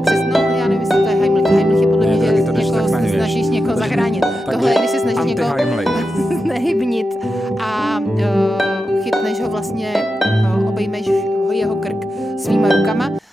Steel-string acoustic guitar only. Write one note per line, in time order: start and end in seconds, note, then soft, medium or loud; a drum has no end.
0.00 0.35 A2 medium
0.00 1.47 E3 medium
0.00 0.65 G3 soft
0.00 1.19 C4 medium
0.10 0.92 G4 medium
0.36 1.45 E2 medium
0.65 1.48 G3 soft
0.93 1.49 G4 medium
1.20 1.43 C4 soft
1.46 3.65 E2 medium
1.46 1.72 E3 medium
1.46 2.82 G3 medium
1.46 2.00 D4 medium
1.46 2.27 G4 medium
1.74 3.63 E3 medium
2.01 3.38 D4 soft
2.28 3.10 G4 medium
2.55 3.62 B2 soft
2.83 3.93 G3 soft
3.11 3.63 G4 medium
3.39 3.63 D4 soft
3.66 4.20 E2 medium
3.94 6.13 G3 medium
4.20 muted steel-string acoustic guitar stroke soft
4.48 4.62 E4 medium
4.62 5.86 G4 soft
5.03 5.30 B2 soft
5.31 muted steel-string acoustic guitar stroke medium
5.58 5.82 D4 soft
5.85 6.39 E2 medium
6.14 8.32 G3 soft
6.40 muted steel-string acoustic guitar stroke medium
6.69 8.09 G4 medium
7.23 7.50 B2 medium
7.51 muted steel-string acoustic guitar stroke medium
7.78 8.02 D4 soft
8.06 8.57 A2 medium
8.33 10.52 G3 medium
8.58 muted steel-string acoustic guitar stroke medium
8.88 10.28 G4 medium
9.42 9.68 E2 soft
9.69 muted steel-string acoustic guitar stroke medium
9.97 10.21 C4 soft
10.25 10.78 A2 medium
10.53 12.46 G3 soft
10.79 muted steel-string acoustic guitar stroke medium
11.06 12.47 G4 medium
11.61 11.87 E2 soft
11.88 muted steel-string acoustic guitar stroke medium
12.17 12.41 C4 soft
12.44 12.99 E2 medium
12.44 13.19 E3 medium
12.44 12.73 G3 medium
12.44 13.19 D4 medium
12.44 13.19 G4 medium
12.73 13.19 G3 medium
13.00 muted steel-string acoustic guitar stroke medium